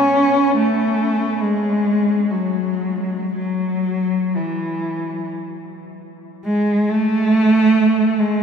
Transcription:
0, 0, Header, 1, 2, 480
1, 0, Start_track
1, 0, Tempo, 500000
1, 8083, End_track
2, 0, Start_track
2, 0, Title_t, "Cello"
2, 0, Program_c, 0, 42
2, 0, Note_on_c, 0, 61, 79
2, 539, Note_on_c, 0, 57, 76
2, 547, Note_off_c, 0, 61, 0
2, 1334, Note_off_c, 0, 57, 0
2, 1354, Note_on_c, 0, 56, 69
2, 2215, Note_on_c, 0, 54, 57
2, 2239, Note_off_c, 0, 56, 0
2, 3185, Note_off_c, 0, 54, 0
2, 3196, Note_on_c, 0, 54, 63
2, 4173, Note_off_c, 0, 54, 0
2, 4182, Note_on_c, 0, 52, 45
2, 5153, Note_off_c, 0, 52, 0
2, 6192, Note_on_c, 0, 56, 79
2, 6584, Note_off_c, 0, 56, 0
2, 6616, Note_on_c, 0, 57, 89
2, 7867, Note_off_c, 0, 57, 0
2, 7875, Note_on_c, 0, 56, 83
2, 8083, Note_off_c, 0, 56, 0
2, 8083, End_track
0, 0, End_of_file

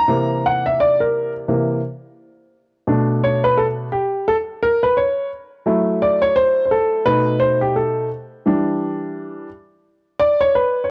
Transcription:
0, 0, Header, 1, 2, 480
1, 0, Start_track
1, 0, Key_signature, 2, "minor"
1, 0, Tempo, 697674
1, 57, Time_signature, 4, 2, 24, 8
1, 7499, End_track
2, 0, Start_track
2, 0, Title_t, "Grand piano"
2, 0, Program_c, 0, 0
2, 0, Note_on_c, 0, 82, 105
2, 52, Note_on_c, 0, 48, 58
2, 55, Note_on_c, 0, 52, 51
2, 60, Note_on_c, 0, 58, 65
2, 316, Note_off_c, 0, 82, 0
2, 316, Note_on_c, 0, 78, 89
2, 452, Note_off_c, 0, 78, 0
2, 453, Note_on_c, 0, 76, 84
2, 547, Note_off_c, 0, 76, 0
2, 551, Note_on_c, 0, 74, 93
2, 690, Note_off_c, 0, 74, 0
2, 690, Note_on_c, 0, 70, 66
2, 908, Note_off_c, 0, 70, 0
2, 1008, Note_off_c, 0, 48, 0
2, 1009, Note_off_c, 0, 52, 0
2, 1011, Note_off_c, 0, 58, 0
2, 1018, Note_on_c, 0, 48, 51
2, 1019, Note_on_c, 0, 52, 49
2, 1021, Note_on_c, 0, 58, 57
2, 1234, Note_off_c, 0, 48, 0
2, 1234, Note_off_c, 0, 52, 0
2, 1235, Note_off_c, 0, 58, 0
2, 1975, Note_on_c, 0, 47, 59
2, 1978, Note_on_c, 0, 57, 54
2, 1985, Note_on_c, 0, 62, 64
2, 2226, Note_on_c, 0, 73, 89
2, 2354, Note_off_c, 0, 73, 0
2, 2366, Note_on_c, 0, 71, 90
2, 2460, Note_on_c, 0, 69, 85
2, 2464, Note_off_c, 0, 71, 0
2, 2513, Note_off_c, 0, 69, 0
2, 2669, Note_off_c, 0, 47, 0
2, 2670, Note_off_c, 0, 57, 0
2, 2674, Note_off_c, 0, 62, 0
2, 2698, Note_on_c, 0, 67, 79
2, 2921, Note_off_c, 0, 67, 0
2, 2944, Note_on_c, 0, 69, 95
2, 2997, Note_off_c, 0, 69, 0
2, 3183, Note_on_c, 0, 70, 93
2, 3324, Note_on_c, 0, 71, 83
2, 3326, Note_off_c, 0, 70, 0
2, 3420, Note_on_c, 0, 73, 78
2, 3422, Note_off_c, 0, 71, 0
2, 3642, Note_off_c, 0, 73, 0
2, 3894, Note_on_c, 0, 54, 58
2, 3898, Note_on_c, 0, 57, 59
2, 3904, Note_on_c, 0, 64, 69
2, 4142, Note_on_c, 0, 74, 87
2, 4277, Note_on_c, 0, 73, 95
2, 4286, Note_off_c, 0, 74, 0
2, 4374, Note_on_c, 0, 72, 100
2, 4379, Note_off_c, 0, 73, 0
2, 4568, Note_off_c, 0, 72, 0
2, 4578, Note_on_c, 0, 72, 54
2, 4618, Note_off_c, 0, 72, 0
2, 4618, Note_on_c, 0, 69, 87
2, 4828, Note_off_c, 0, 54, 0
2, 4830, Note_off_c, 0, 57, 0
2, 4833, Note_off_c, 0, 64, 0
2, 4855, Note_on_c, 0, 71, 101
2, 4858, Note_on_c, 0, 47, 51
2, 4863, Note_on_c, 0, 57, 54
2, 4865, Note_off_c, 0, 69, 0
2, 4866, Note_on_c, 0, 63, 69
2, 5079, Note_off_c, 0, 71, 0
2, 5089, Note_on_c, 0, 72, 91
2, 5225, Note_off_c, 0, 72, 0
2, 5237, Note_on_c, 0, 67, 81
2, 5339, Note_off_c, 0, 67, 0
2, 5339, Note_on_c, 0, 69, 76
2, 5550, Note_off_c, 0, 47, 0
2, 5553, Note_off_c, 0, 57, 0
2, 5554, Note_off_c, 0, 63, 0
2, 5561, Note_off_c, 0, 69, 0
2, 5818, Note_on_c, 0, 52, 65
2, 5822, Note_on_c, 0, 55, 58
2, 5826, Note_on_c, 0, 62, 69
2, 6510, Note_off_c, 0, 52, 0
2, 6512, Note_off_c, 0, 55, 0
2, 6514, Note_off_c, 0, 62, 0
2, 7015, Note_on_c, 0, 74, 104
2, 7159, Note_on_c, 0, 73, 97
2, 7162, Note_off_c, 0, 74, 0
2, 7260, Note_off_c, 0, 73, 0
2, 7260, Note_on_c, 0, 71, 86
2, 7458, Note_on_c, 0, 73, 60
2, 7465, Note_off_c, 0, 71, 0
2, 7498, Note_off_c, 0, 73, 0
2, 7499, End_track
0, 0, End_of_file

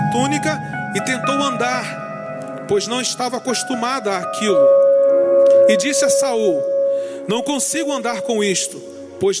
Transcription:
0, 0, Header, 1, 2, 480
1, 0, Start_track
1, 0, Key_signature, 4, "minor"
1, 0, Tempo, 500000
1, 1183, Time_signature, 4, 2, 24, 8
1, 8844, End_track
2, 0, Start_track
2, 0, Title_t, "Harp"
2, 0, Program_c, 0, 46
2, 0, Note_on_c, 0, 78, 76
2, 0, Note_on_c, 0, 80, 85
2, 697, Note_off_c, 0, 78, 0
2, 701, Note_on_c, 0, 78, 75
2, 946, Note_on_c, 0, 76, 80
2, 1184, Note_off_c, 0, 80, 0
2, 1186, Note_on_c, 0, 75, 96
2, 1244, Note_off_c, 0, 76, 0
2, 1663, Note_on_c, 0, 76, 86
2, 1721, Note_off_c, 0, 75, 0
2, 2245, Note_off_c, 0, 78, 0
2, 3317, Note_off_c, 0, 76, 0
2, 3346, Note_on_c, 0, 78, 75
2, 3582, Note_on_c, 0, 76, 77
2, 4058, Note_on_c, 0, 75, 81
2, 4115, Note_off_c, 0, 76, 0
2, 4303, Note_on_c, 0, 73, 77
2, 4889, Note_off_c, 0, 78, 0
2, 5020, Note_off_c, 0, 73, 0
2, 5024, Note_on_c, 0, 73, 80
2, 5770, Note_off_c, 0, 75, 0
2, 6859, Note_off_c, 0, 73, 0
2, 8844, End_track
0, 0, End_of_file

